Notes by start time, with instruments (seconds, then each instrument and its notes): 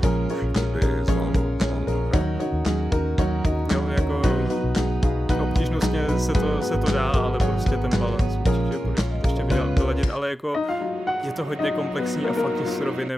0.02 fingered electric bass A#1, steel-string acoustic guitar A#2 F3 G#3 C#4 F4 A#4, upright piano A#2 C#4 G#4 A#4, kick, closed hi-hat
0.29 steel-string acoustic guitar G#3 C#4 F4 A#4, upright piano C#4 G#4 C#5, closed hi-hat
0.42 fingered electric bass A#1
0.55 fingered electric bass A#1, steel-string acoustic guitar G#3 C#4 F4 A#4, upright piano C#4 G#4 A#4, snare, clap, closed hi-hat
0.81 fingered electric bass A#1, steel-string acoustic guitar G#3 C#4 F4 A#4, upright piano C#4 G#4 A#4, kick, closed hi-hat
1.08 fingered electric bass A#1, steel-string acoustic guitar A#2 F3 G#3 C#4 F4 A#4, upright piano C#4 G#4 C#5, kick, closed hi-hat
1.34 fingered electric bass A#1, steel-string acoustic guitar G#3 C#4 F4 A#4, upright piano C#4 G#4 A#4, kick, closed hi-hat
1.60 fingered electric bass A#1, steel-string acoustic guitar G#3 C#4 F4 A#4, upright piano C#4 G#4 C#5, snare, clap, closed hi-hat
1.87 fingered electric bass A#1, steel-string acoustic guitar G#3 C#4 F4 A#4, upright piano C#4 G#4 A#4, closed hi-hat
2.13 fingered electric bass D#2, steel-string acoustic guitar D#3 F#3 C#4 F#4 A#4, upright piano D#3 D#4 F#4 C#5, kick, closed hi-hat
2.39 steel-string acoustic guitar C#4 F#4 A#4, upright piano D#4 F#4 C#5, closed hi-hat
2.52 fingered electric bass D#2
2.66 fingered electric bass D#2, steel-string acoustic guitar F#3 C#4 F#4 A#4, upright piano D#4 F#4 G#4, snare, clap, closed hi-hat
2.92 fingered electric bass D#2, steel-string acoustic guitar C#4 F#4 A#4, upright piano D#4 F#4 A#4, kick, closed hi-hat
3.18 fingered electric bass D#2, steel-string acoustic guitar D#3 F#3 C#4 F#4 A#4, upright piano D#4 F#4 C#5, kick, closed hi-hat
3.44 fingered electric bass D#2, steel-string acoustic guitar C#4 F#4 A#4, upright piano D#4 F#4 D#5, kick, closed hi-hat
3.70 fingered electric bass D#2, steel-string acoustic guitar F#3 C#4 F#4 A#4, upright piano D#4 F#4 C#5, snare, clap, closed hi-hat
3.97 fingered electric bass D#2, steel-string acoustic guitar C#4 F#4 A#4, upright piano D#4 F#4 C#5, kick, closed hi-hat
4.23 fingered electric bass B1, steel-string acoustic guitar B2 D#3 F#3 B3 D#4 B4, upright piano B2 D#4 F#4 B4, kick, closed hi-hat
4.49 steel-string acoustic guitar F#3 B3 D#4 B4, upright piano D#4 F#4 B4, closed hi-hat
4.64 fingered electric bass B1
4.76 fingered electric bass B1, steel-string acoustic guitar F#3 B3 D#4 B4, upright piano D#4 F#4 G#4, snare, clap, closed hi-hat
5.02 fingered electric bass B1, steel-string acoustic guitar F#3 B3 D#4 B4, upright piano D#4 F#4 G#4 F5, kick, closed hi-hat
5.29 fingered electric bass B1, steel-string acoustic guitar B2 D#3 F#3 B3 D#4 B4, upright piano D#4 F#4 B4 F#5, kick, closed hi-hat
5.55 fingered electric bass B1, steel-string acoustic guitar F#3 B3 D#4 B4, upright piano D#4 F#4 B4 F#5, kick, closed hi-hat
5.82 fingered electric bass B1, steel-string acoustic guitar F#3 B3 D#4 B4, upright piano D#4 F#4 G#4 A#5, snare, clap, closed hi-hat
6.08 fingered electric bass B1, steel-string acoustic guitar F#3 B3 D#4 B4, upright piano D#4 F#4 B4 B5, closed hi-hat
6.34 fingered electric bass G#1, steel-string acoustic guitar G#2 D#3 F#3 B3 D#4 B4, upright piano G#2 F#4 G#4 B4, kick, closed hi-hat
6.60 steel-string acoustic guitar F#3 B3 D#4 B4, upright piano F#4 G#4 B4, closed hi-hat
6.74 fingered electric bass G#1
6.87 fingered electric bass G#1, steel-string acoustic guitar F#3 B3 D#4 B4, upright piano F#4 G#4 B4, snare, clap, closed hi-hat
7.13 fingered electric bass G#1, steel-string acoustic guitar F#3 B3 D#4 B4, upright piano F#4 G#4 A#4, kick, closed hi-hat
7.40 fingered electric bass G#1, steel-string acoustic guitar G#2 D#3 F#3 B3 D#4 B4, upright piano F#4 G#4 C#5, kick, closed hi-hat
7.66 fingered electric bass G#1, steel-string acoustic guitar F#3 B3 D#4 B4, upright piano F#4 G#4 B4, kick, closed hi-hat
7.92 fingered electric bass G#1, steel-string acoustic guitar F#3 B3 D#4 B4, upright piano F#4 G#4 B4, snare, clap, closed hi-hat
8.06 snare
8.19 fingered electric bass G#1, steel-string acoustic guitar F#3 B3 D#4 B4, upright piano F#4 G#4 C#5, kick, closed hi-hat
8.45 fingered electric bass A#1, steel-string acoustic guitar A#2 F3 G#3 C#4 F4 A#4, upright piano A#2 C#4 G#4 A#4, kick, closed hi-hat
8.71 steel-string acoustic guitar G#3 C#4 F4 A#4, closed hi-hat
8.84 fingered electric bass A#1
8.97 fingered electric bass A#1, steel-string acoustic guitar G#3 C#4 F4 A#4, upright piano F4 C#5, snare, clap, closed hi-hat
9.11 upright piano D#5
9.24 fingered electric bass A#1, steel-string acoustic guitar G#3 C#4 F4 A#4, upright piano G#4 F5, kick, closed hi-hat
9.37 upright piano F4 C#5
9.50 fingered electric bass C#2, steel-string acoustic guitar C#3 G#3 B3 F4 B4, upright piano C#3 C#4 F4 B4, kick, closed hi-hat
9.76 fingered electric bass C#2, steel-string acoustic guitar B3 F4 B4, upright piano C#4 F4 A#4, kick, closed hi-hat
10.03 kick, crash
10.54 string section F#3 D#4, upright piano D#4 D#5
10.68 upright piano F4 F5
10.81 upright piano F#3 D#4 F5
11.07 upright piano F#4 F#5
11.59 upright piano F#3 D#4 F4 D#5
11.98 upright piano B3 B4
12.24 upright piano A#3 A#4
12.37 upright piano A#3 A#4
12.65 upright piano F#3 D#4 F4